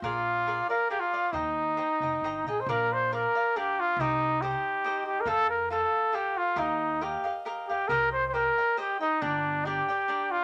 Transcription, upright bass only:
\new Staff \with { instrumentName = "Upright bass" } { \clef bass \time 3/4 \key ees \major \tempo 4 = 138 bes,,2 r4 | ees,4. f,,8 g,,8 bes,,8 | \key bes \major bes,,2 r4 | c,2 r4 |
f,2 r4 | ees,2 r4 | c,2 r4 | g,,2 r4 | }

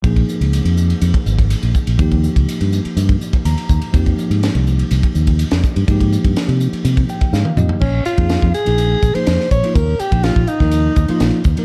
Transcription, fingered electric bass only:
\new Staff \with { instrumentName = "Fingered electric bass" } { \clef bass \time 4/4 \key ees \mixolydian \tempo 4 = 124 bes,,8 r16 des,8 f,8. f,16 r16 aes,,8. bes,,16 r16 bes,,16 | ees,8. des,16 r16 g,8 r16 g,8 r8 ees,16 r16 ees,16 r16 | f,8 r16 aes,8 c,8. c,16 r16 ees,8. f,16 r16 g,16 | aes,8. g,16 r16 c8 r16 c8 r8 aes,16 r16 f,16 r16 |
bes,,8 r16 f,8 f,16 r16 bes,,8. bes,,16 r16 f,16 r16 bes,,16 r16 | ees,8 r16 bes,,8 bes,,16 r16 ees,8. ees,16 r16 bes,,16 r16 ees,16 r16 | }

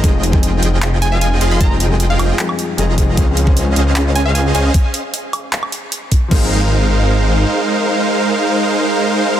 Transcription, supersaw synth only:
\new Staff \with { instrumentName = "Supersaw synth" } { \time 4/4 \key aes \major \tempo 4 = 153 <f f' aes' ees'' g''>4. <f f' aes' ees'' g''>2 <f f' aes' ees'' f''>8 | r4. <f f' aes' ees'' g''>8 r4 <f f' aes' ees'' bes''>4 | <des' aes' c'' ees'' f''>4. <des' aes' c'' ees'' f''>2 <des' aes' c'' ees'' f''>8 | r1 |
<aes ees' bes' c'' f''>1~ | <aes ees' bes' c'' f''>1 | }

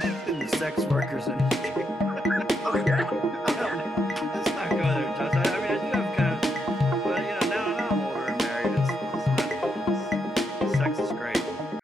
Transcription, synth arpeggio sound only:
\new Staff \with { instrumentName = "Synth arpeggio sound" } { \time 4/4 \key f \minor \tempo 4 = 122 f'8 f'8 ees'8 f'8 f'8 ees'8 f'8 f'8 | ees'8 f'8 f'8 ees'8 f'8 f'8 ees'8 f'8 | f'8 ees'8 f'8 f'8 ees'8 f'8 f'8 ees'8 | f'8 f'8 ees'8 f'8 f'8 ees'8 f'8 f'8 |
ees'8 f'8 f'8 ees'8 f'8 f'8 ees'8 f'8 | f'8 ees'8 f'8 f'8 ees'8 f'8 f'8 ees'8 | }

